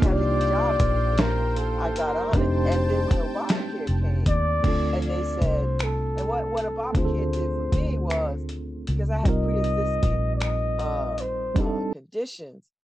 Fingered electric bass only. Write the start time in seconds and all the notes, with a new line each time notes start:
0.03 C2
0.81 A#1
1.97 F#1
2.34 F1
3.12 muted fingered electric bass stroke
3.89 F1
4.27 D#2
4.65 D2
5.42 C2
6.95 D2
7.73 D2
8.89 C#2
9.26 C2
10.04 A#1
11.57 F1